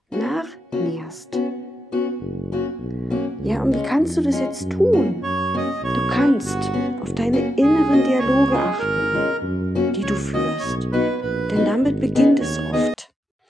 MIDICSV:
0, 0, Header, 1, 4, 480
1, 0, Start_track
1, 0, Key_signature, 6, "major"
1, 0, Tempo, 600000
1, 812, Time_signature, 2, 2, 24, 8
1, 10351, End_track
2, 0, Start_track
2, 0, Title_t, "Accordion"
2, 0, Program_c, 0, 21
2, 4184, Note_on_c, 0, 73, 85
2, 4446, Note_off_c, 0, 73, 0
2, 4456, Note_on_c, 0, 75, 76
2, 4655, Note_off_c, 0, 75, 0
2, 4673, Note_on_c, 0, 73, 84
2, 4930, Note_off_c, 0, 73, 0
2, 4934, Note_on_c, 0, 71, 72
2, 5030, Note_off_c, 0, 71, 0
2, 5163, Note_on_c, 0, 66, 67
2, 5491, Note_off_c, 0, 66, 0
2, 6094, Note_on_c, 0, 68, 77
2, 6334, Note_on_c, 0, 75, 77
2, 6354, Note_off_c, 0, 68, 0
2, 6546, Note_off_c, 0, 75, 0
2, 6550, Note_on_c, 0, 73, 88
2, 6808, Note_on_c, 0, 68, 73
2, 6823, Note_off_c, 0, 73, 0
2, 7024, Note_off_c, 0, 68, 0
2, 7033, Note_on_c, 0, 70, 77
2, 7493, Note_off_c, 0, 70, 0
2, 8022, Note_on_c, 0, 73, 79
2, 8137, Note_off_c, 0, 73, 0
2, 8273, Note_on_c, 0, 75, 85
2, 8478, Note_on_c, 0, 73, 76
2, 8504, Note_off_c, 0, 75, 0
2, 8598, Note_off_c, 0, 73, 0
2, 8739, Note_on_c, 0, 71, 68
2, 8961, Note_off_c, 0, 71, 0
2, 8973, Note_on_c, 0, 71, 65
2, 9315, Note_off_c, 0, 71, 0
2, 9927, Note_on_c, 0, 73, 82
2, 10165, Note_off_c, 0, 73, 0
2, 10182, Note_on_c, 0, 75, 90
2, 10351, Note_off_c, 0, 75, 0
2, 10351, End_track
3, 0, Start_track
3, 0, Title_t, "Steel-string acoustic guitar"
3, 0, Program_c, 1, 25
3, 96, Note_on_c, 1, 58, 51
3, 98, Note_on_c, 1, 61, 47
3, 106, Note_on_c, 1, 66, 55
3, 201, Note_off_c, 1, 58, 0
3, 203, Note_off_c, 1, 61, 0
3, 204, Note_off_c, 1, 66, 0
3, 578, Note_on_c, 1, 58, 45
3, 579, Note_on_c, 1, 61, 47
3, 579, Note_on_c, 1, 66, 52
3, 682, Note_off_c, 1, 66, 0
3, 684, Note_off_c, 1, 58, 0
3, 684, Note_off_c, 1, 61, 0
3, 1060, Note_on_c, 1, 61, 47
3, 1062, Note_on_c, 1, 66, 61
3, 1064, Note_on_c, 1, 59, 52
3, 1166, Note_off_c, 1, 61, 0
3, 1166, Note_off_c, 1, 66, 0
3, 1168, Note_off_c, 1, 59, 0
3, 1537, Note_on_c, 1, 59, 47
3, 1538, Note_on_c, 1, 61, 46
3, 1540, Note_on_c, 1, 66, 61
3, 1644, Note_off_c, 1, 59, 0
3, 1644, Note_off_c, 1, 61, 0
3, 1645, Note_off_c, 1, 66, 0
3, 2015, Note_on_c, 1, 61, 48
3, 2019, Note_on_c, 1, 58, 54
3, 2023, Note_on_c, 1, 66, 62
3, 2121, Note_off_c, 1, 61, 0
3, 2123, Note_off_c, 1, 58, 0
3, 2124, Note_off_c, 1, 66, 0
3, 2483, Note_on_c, 1, 58, 60
3, 2491, Note_on_c, 1, 61, 58
3, 2492, Note_on_c, 1, 66, 66
3, 2593, Note_off_c, 1, 58, 0
3, 2597, Note_off_c, 1, 66, 0
3, 2598, Note_off_c, 1, 61, 0
3, 2973, Note_on_c, 1, 56, 55
3, 2984, Note_on_c, 1, 61, 50
3, 2985, Note_on_c, 1, 65, 59
3, 3079, Note_off_c, 1, 56, 0
3, 3084, Note_off_c, 1, 65, 0
3, 3085, Note_off_c, 1, 61, 0
3, 3458, Note_on_c, 1, 61, 61
3, 3459, Note_on_c, 1, 56, 65
3, 3461, Note_on_c, 1, 65, 70
3, 3565, Note_off_c, 1, 61, 0
3, 3566, Note_off_c, 1, 56, 0
3, 3566, Note_off_c, 1, 65, 0
3, 3942, Note_on_c, 1, 61, 57
3, 3945, Note_on_c, 1, 66, 64
3, 3948, Note_on_c, 1, 58, 68
3, 4050, Note_off_c, 1, 61, 0
3, 4050, Note_off_c, 1, 66, 0
3, 4052, Note_off_c, 1, 58, 0
3, 4433, Note_on_c, 1, 58, 48
3, 4437, Note_on_c, 1, 61, 56
3, 4437, Note_on_c, 1, 66, 55
3, 4535, Note_off_c, 1, 58, 0
3, 4537, Note_off_c, 1, 61, 0
3, 4537, Note_off_c, 1, 66, 0
3, 4904, Note_on_c, 1, 59, 52
3, 4909, Note_on_c, 1, 66, 60
3, 4913, Note_on_c, 1, 61, 57
3, 5010, Note_off_c, 1, 59, 0
3, 5012, Note_off_c, 1, 66, 0
3, 5015, Note_off_c, 1, 61, 0
3, 5387, Note_on_c, 1, 59, 56
3, 5391, Note_on_c, 1, 61, 48
3, 5394, Note_on_c, 1, 66, 61
3, 5491, Note_off_c, 1, 59, 0
3, 5492, Note_off_c, 1, 61, 0
3, 5492, Note_off_c, 1, 66, 0
3, 5864, Note_on_c, 1, 61, 67
3, 5866, Note_on_c, 1, 58, 71
3, 5868, Note_on_c, 1, 66, 73
3, 5966, Note_off_c, 1, 61, 0
3, 5968, Note_off_c, 1, 58, 0
3, 5968, Note_off_c, 1, 66, 0
3, 6343, Note_on_c, 1, 58, 57
3, 6347, Note_on_c, 1, 61, 44
3, 6348, Note_on_c, 1, 66, 63
3, 6444, Note_off_c, 1, 58, 0
3, 6446, Note_off_c, 1, 61, 0
3, 6446, Note_off_c, 1, 66, 0
3, 6833, Note_on_c, 1, 56, 56
3, 6835, Note_on_c, 1, 61, 57
3, 6836, Note_on_c, 1, 65, 63
3, 6930, Note_off_c, 1, 56, 0
3, 6930, Note_off_c, 1, 61, 0
3, 6930, Note_off_c, 1, 65, 0
3, 7316, Note_on_c, 1, 56, 58
3, 7316, Note_on_c, 1, 65, 63
3, 7325, Note_on_c, 1, 61, 44
3, 7413, Note_off_c, 1, 56, 0
3, 7413, Note_off_c, 1, 65, 0
3, 7417, Note_off_c, 1, 61, 0
3, 7801, Note_on_c, 1, 61, 65
3, 7806, Note_on_c, 1, 58, 65
3, 7808, Note_on_c, 1, 66, 67
3, 7898, Note_off_c, 1, 61, 0
3, 7900, Note_off_c, 1, 66, 0
3, 7901, Note_off_c, 1, 58, 0
3, 8270, Note_on_c, 1, 58, 57
3, 8271, Note_on_c, 1, 66, 69
3, 8273, Note_on_c, 1, 61, 51
3, 8373, Note_off_c, 1, 66, 0
3, 8374, Note_off_c, 1, 58, 0
3, 8375, Note_off_c, 1, 61, 0
3, 8741, Note_on_c, 1, 63, 50
3, 8744, Note_on_c, 1, 59, 53
3, 8748, Note_on_c, 1, 66, 65
3, 8848, Note_off_c, 1, 63, 0
3, 8850, Note_off_c, 1, 59, 0
3, 8850, Note_off_c, 1, 66, 0
3, 9244, Note_on_c, 1, 59, 58
3, 9249, Note_on_c, 1, 63, 56
3, 9250, Note_on_c, 1, 66, 63
3, 9338, Note_off_c, 1, 59, 0
3, 9340, Note_off_c, 1, 66, 0
3, 9341, Note_off_c, 1, 63, 0
3, 9720, Note_on_c, 1, 59, 65
3, 9725, Note_on_c, 1, 63, 57
3, 9725, Note_on_c, 1, 68, 77
3, 9814, Note_off_c, 1, 59, 0
3, 9815, Note_off_c, 1, 68, 0
3, 9817, Note_off_c, 1, 63, 0
3, 10186, Note_on_c, 1, 59, 56
3, 10190, Note_on_c, 1, 63, 52
3, 10195, Note_on_c, 1, 68, 61
3, 10285, Note_off_c, 1, 59, 0
3, 10287, Note_off_c, 1, 63, 0
3, 10290, Note_off_c, 1, 68, 0
3, 10351, End_track
4, 0, Start_track
4, 0, Title_t, "Tuba"
4, 0, Program_c, 2, 58
4, 1762, Note_on_c, 2, 30, 72
4, 2075, Note_off_c, 2, 30, 0
4, 2233, Note_on_c, 2, 35, 69
4, 2548, Note_off_c, 2, 35, 0
4, 2706, Note_on_c, 2, 37, 85
4, 3026, Note_off_c, 2, 37, 0
4, 3196, Note_on_c, 2, 41, 62
4, 3517, Note_off_c, 2, 41, 0
4, 3684, Note_on_c, 2, 42, 77
4, 4002, Note_off_c, 2, 42, 0
4, 4176, Note_on_c, 2, 42, 63
4, 4490, Note_off_c, 2, 42, 0
4, 4654, Note_on_c, 2, 35, 79
4, 4967, Note_off_c, 2, 35, 0
4, 5134, Note_on_c, 2, 31, 73
4, 5446, Note_off_c, 2, 31, 0
4, 5612, Note_on_c, 2, 30, 83
4, 5923, Note_off_c, 2, 30, 0
4, 6095, Note_on_c, 2, 36, 62
4, 6404, Note_off_c, 2, 36, 0
4, 6573, Note_on_c, 2, 37, 70
4, 6883, Note_off_c, 2, 37, 0
4, 7053, Note_on_c, 2, 32, 71
4, 7366, Note_off_c, 2, 32, 0
4, 7537, Note_on_c, 2, 42, 77
4, 7851, Note_off_c, 2, 42, 0
4, 8019, Note_on_c, 2, 37, 71
4, 8331, Note_off_c, 2, 37, 0
4, 8508, Note_on_c, 2, 35, 77
4, 8816, Note_off_c, 2, 35, 0
4, 8985, Note_on_c, 2, 34, 69
4, 9292, Note_off_c, 2, 34, 0
4, 9457, Note_on_c, 2, 32, 84
4, 9765, Note_off_c, 2, 32, 0
4, 9933, Note_on_c, 2, 39, 71
4, 10242, Note_off_c, 2, 39, 0
4, 10351, End_track
0, 0, End_of_file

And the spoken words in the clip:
nachnährst. Ja, und wie kannst du das jetzt tun? Du kannst auf deine inneren Dialoge achten, die du führst. Denn damit beginnt es oft.